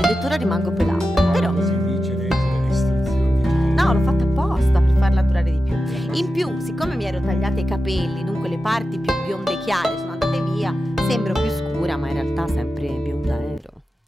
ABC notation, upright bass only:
X:1
M:6/8
L:1/8
Q:3/8=53
K:C
V:1 name="Upright bass" clef=bass
F,,2 F,, F,,3 | C,,2 C,, C,,3 | C,,3 C,3 | C,,3 C,3 |
C,3 C,2 C, | D,,3 D,,2 D,, |]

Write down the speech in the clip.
ho detto ora rimango pelata. quando Però si dice leggere le istruzioni e No, l'ho fatta apposta per farla durare di più. Prossima- In più, siccome mi ero tagliata i capelli, dunque le parti più bionde chiare sono andate via, sembro più scura, ma in realtà sempre bionda ero.